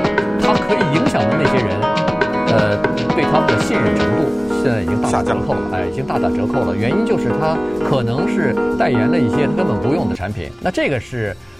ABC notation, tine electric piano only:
X:1
M:4/4
L:1/16
Q:1/4=118
K:G#m
V:1 name="Tine electric piano"
[G,B,EGB]3 [G,B,EGB] z2 [G,B,EGB]3 [G,B,EGc] z [G,B,EGc]2 [G,B,EGB] z2 | [G,B,EGB]3 [G,B,EGB] z2 [G,B,EGB]3 [G,B,EGc] z [G,B,EGB]2 [G,B,EGB]2 [G,B,EGB] | [B,DFGA]3 [B,DFGA] z2 [B,DFGA]3 [B,DFGB] z [B,DFGB]2 [B,DFGA] z2 | [B,DFGA]3 [B,DFGA] z2 [B,DFGA]3 [B,DFGB] z [B,DFGB]2 [B,DFGA] z2 |
[B,DFGA]3 [B,DFGA] z2 [B,DFGA]3 [B,DFGB] z [B,DFGB]2 [B,DFGA] z2 |]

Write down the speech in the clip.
他可以影响的那些人，呃，对他们的信任程度现在已经大打折扣了，哎，已经大打折扣了。原因就是他可能是代言了一些他根本不用的产品，那这个是